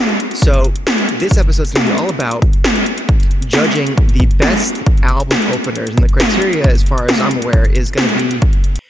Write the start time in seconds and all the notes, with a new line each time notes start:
0.09 closed hi-hat
0.20 closed hi-hat
0.31 closed hi-hat
0.42 kick, closed hi-hat
0.54 closed hi-hat
0.64 closed hi-hat
0.76 closed hi-hat
0.87 snare, closed hi-hat
0.98 closed hi-hat
1.09 closed hi-hat
1.20 closed hi-hat
1.31 kick, closed hi-hat
1.42 closed hi-hat
1.53 closed hi-hat
1.65 closed hi-hat
1.75 snare, closed hi-hat
1.87 closed hi-hat
1.98 closed hi-hat
2.09 closed hi-hat
2.20 closed hi-hat
2.31 closed hi-hat
2.42 kick, closed hi-hat
2.53 closed hi-hat
2.64 snare, closed hi-hat
2.76 closed hi-hat
2.86 closed hi-hat
2.98 closed hi-hat
3.09 kick, closed hi-hat
3.20 closed hi-hat
3.31 closed hi-hat
3.42 closed hi-hat
3.53 snare, closed hi-hat
3.64 closed hi-hat
3.75 closed hi-hat
3.87 closed hi-hat
3.98 kick, closed hi-hat
4.09 closed hi-hat
4.20 kick, closed hi-hat
4.31 closed hi-hat
4.42 snare, closed hi-hat
4.53 closed hi-hat
4.64 closed hi-hat
4.75 closed hi-hat
4.86 kick, closed hi-hat
4.97 closed hi-hat
5.08 closed hi-hat
5.20 closed hi-hat
5.31 snare, closed hi-hat
5.42 closed hi-hat
5.53 closed hi-hat
5.64 closed hi-hat
5.76 closed hi-hat
5.87 closed hi-hat
5.97 kick, closed hi-hat
6.09 closed hi-hat
6.20 snare, closed hi-hat
6.31 closed hi-hat
6.42 closed hi-hat
6.53 closed hi-hat
6.64 kick, closed hi-hat
6.75 closed hi-hat
6.86 closed hi-hat
6.98 closed hi-hat
7.08 snare, closed hi-hat
7.20 closed hi-hat
7.31 closed hi-hat
7.42 closed hi-hat
7.53 kick, closed hi-hat
7.65 closed hi-hat
7.75 closed hi-hat
7.87 closed hi-hat
7.98 snare, closed hi-hat
8.09 closed hi-hat
8.19 closed hi-hat
8.31 closed hi-hat
8.42 kick, closed hi-hat
8.53 closed hi-hat
8.64 closed hi-hat
8.76 closed hi-hat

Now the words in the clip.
so this episode is going to be all about judging the best album openers and the criteria as far as i'm aware is going to be